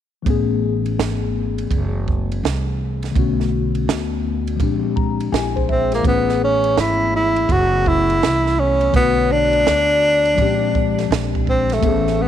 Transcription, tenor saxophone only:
0, 0, Header, 1, 2, 480
1, 0, Start_track
1, 0, Key_signature, 3, "major"
1, 0, Tempo, 722892
1, 176, Time_signature, 4, 2, 24, 8
1, 8153, End_track
2, 0, Start_track
2, 0, Title_t, "Tenor saxophone"
2, 0, Program_c, 0, 66
2, 3796, Note_on_c, 0, 60, 76
2, 3930, Note_off_c, 0, 60, 0
2, 3948, Note_on_c, 0, 58, 68
2, 4020, Note_off_c, 0, 58, 0
2, 4033, Note_on_c, 0, 59, 78
2, 4248, Note_off_c, 0, 59, 0
2, 4277, Note_on_c, 0, 61, 93
2, 4517, Note_on_c, 0, 64, 101
2, 4527, Note_off_c, 0, 61, 0
2, 4747, Note_off_c, 0, 64, 0
2, 4755, Note_on_c, 0, 64, 97
2, 4993, Note_on_c, 0, 66, 105
2, 5003, Note_off_c, 0, 64, 0
2, 5233, Note_on_c, 0, 64, 104
2, 5242, Note_off_c, 0, 66, 0
2, 5707, Note_on_c, 0, 61, 94
2, 5717, Note_off_c, 0, 64, 0
2, 5941, Note_off_c, 0, 61, 0
2, 5949, Note_on_c, 0, 59, 97
2, 6186, Note_on_c, 0, 62, 127
2, 6196, Note_off_c, 0, 59, 0
2, 7459, Note_off_c, 0, 62, 0
2, 7632, Note_on_c, 0, 60, 85
2, 7789, Note_on_c, 0, 57, 83
2, 7799, Note_off_c, 0, 60, 0
2, 8113, Note_on_c, 0, 59, 89
2, 8123, Note_off_c, 0, 57, 0
2, 8153, Note_off_c, 0, 59, 0
2, 8153, End_track
0, 0, End_of_file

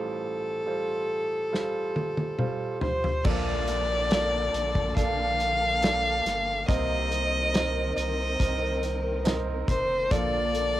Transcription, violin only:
0, 0, Header, 1, 2, 480
1, 0, Start_track
1, 0, Key_signature, -2, "major"
1, 0, Tempo, 857143
1, 1820, Time_signature, 4, 2, 24, 8
1, 6045, End_track
2, 0, Start_track
2, 0, Title_t, "Violin"
2, 0, Program_c, 0, 40
2, 0, Note_on_c, 0, 69, 79
2, 1576, Note_off_c, 0, 69, 0
2, 1583, Note_on_c, 0, 72, 72
2, 1816, Note_on_c, 0, 74, 100
2, 1824, Note_off_c, 0, 72, 0
2, 2769, Note_on_c, 0, 77, 114
2, 2778, Note_off_c, 0, 74, 0
2, 3734, Note_on_c, 0, 75, 103
2, 3742, Note_off_c, 0, 77, 0
2, 4457, Note_off_c, 0, 75, 0
2, 4460, Note_on_c, 0, 75, 90
2, 5157, Note_off_c, 0, 75, 0
2, 5427, Note_on_c, 0, 72, 88
2, 5666, Note_on_c, 0, 74, 116
2, 5675, Note_off_c, 0, 72, 0
2, 6045, Note_off_c, 0, 74, 0
2, 6045, End_track
0, 0, End_of_file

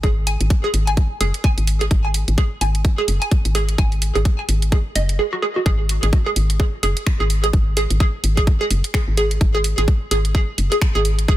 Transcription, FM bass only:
0, 0, Header, 1, 2, 480
1, 0, Start_track
1, 0, Tempo, 468750
1, 35, Time_signature, 4, 2, 24, 8
1, 11639, End_track
2, 0, Start_track
2, 0, Title_t, "FM bass"
2, 0, Program_c, 0, 39
2, 36, Note_on_c, 0, 32, 105
2, 372, Note_off_c, 0, 32, 0
2, 415, Note_on_c, 0, 32, 92
2, 496, Note_off_c, 0, 32, 0
2, 755, Note_on_c, 0, 32, 87
2, 1092, Note_off_c, 0, 32, 0
2, 1235, Note_on_c, 0, 30, 83
2, 1348, Note_off_c, 0, 30, 0
2, 1615, Note_on_c, 0, 32, 83
2, 1924, Note_off_c, 0, 32, 0
2, 1955, Note_on_c, 0, 32, 98
2, 2292, Note_off_c, 0, 32, 0
2, 2335, Note_on_c, 0, 32, 91
2, 2416, Note_off_c, 0, 32, 0
2, 2675, Note_on_c, 0, 32, 87
2, 3012, Note_off_c, 0, 32, 0
2, 3154, Note_on_c, 0, 30, 85
2, 3268, Note_off_c, 0, 30, 0
2, 3534, Note_on_c, 0, 32, 86
2, 3844, Note_off_c, 0, 32, 0
2, 3874, Note_on_c, 0, 32, 101
2, 4212, Note_off_c, 0, 32, 0
2, 4254, Note_on_c, 0, 32, 92
2, 4336, Note_off_c, 0, 32, 0
2, 4594, Note_on_c, 0, 32, 85
2, 4932, Note_off_c, 0, 32, 0
2, 5075, Note_on_c, 0, 30, 84
2, 5315, Note_off_c, 0, 30, 0
2, 5795, Note_on_c, 0, 32, 103
2, 6132, Note_off_c, 0, 32, 0
2, 6174, Note_on_c, 0, 32, 96
2, 6256, Note_off_c, 0, 32, 0
2, 6515, Note_on_c, 0, 32, 88
2, 6852, Note_off_c, 0, 32, 0
2, 6995, Note_on_c, 0, 30, 85
2, 7108, Note_off_c, 0, 30, 0
2, 7374, Note_on_c, 0, 32, 89
2, 7684, Note_off_c, 0, 32, 0
2, 7715, Note_on_c, 0, 32, 105
2, 8052, Note_off_c, 0, 32, 0
2, 8094, Note_on_c, 0, 32, 95
2, 8176, Note_off_c, 0, 32, 0
2, 8435, Note_on_c, 0, 32, 85
2, 8772, Note_off_c, 0, 32, 0
2, 8915, Note_on_c, 0, 30, 88
2, 9028, Note_off_c, 0, 30, 0
2, 9295, Note_on_c, 0, 32, 84
2, 9604, Note_off_c, 0, 32, 0
2, 9635, Note_on_c, 0, 32, 102
2, 9972, Note_off_c, 0, 32, 0
2, 10015, Note_on_c, 0, 32, 95
2, 10096, Note_off_c, 0, 32, 0
2, 10356, Note_on_c, 0, 32, 89
2, 10692, Note_off_c, 0, 32, 0
2, 10836, Note_on_c, 0, 30, 87
2, 10948, Note_off_c, 0, 30, 0
2, 11216, Note_on_c, 0, 32, 90
2, 11525, Note_off_c, 0, 32, 0
2, 11555, Note_on_c, 0, 32, 100
2, 11639, Note_off_c, 0, 32, 0
2, 11639, End_track
0, 0, End_of_file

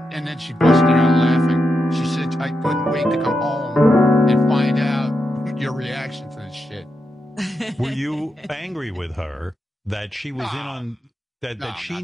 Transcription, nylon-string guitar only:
0, 0, Header, 1, 2, 480
1, 0, Start_track
1, 0, Key_signature, 2, "minor"
1, 0, Tempo, 800000
1, 386, Time_signature, 4, 2, 24, 8
1, 5702, End_track
2, 0, Start_track
2, 0, Title_t, "Nylon-string guitar"
2, 0, Program_c, 0, 24
2, 1586, Note_on_c, 0, 71, 73
2, 1590, Note_on_c, 0, 62, 60
2, 1709, Note_off_c, 0, 71, 0
2, 1711, Note_off_c, 0, 62, 0
2, 1717, Note_on_c, 0, 74, 75
2, 1720, Note_on_c, 0, 66, 65
2, 1821, Note_off_c, 0, 74, 0
2, 1823, Note_off_c, 0, 66, 0
2, 1828, Note_on_c, 0, 72, 77
2, 1831, Note_on_c, 0, 64, 65
2, 1950, Note_off_c, 0, 72, 0
2, 1952, Note_off_c, 0, 64, 0
2, 1957, Note_on_c, 0, 71, 73
2, 1961, Note_on_c, 0, 62, 63
2, 2290, Note_off_c, 0, 71, 0
2, 2291, Note_off_c, 0, 62, 0
2, 5702, End_track
0, 0, End_of_file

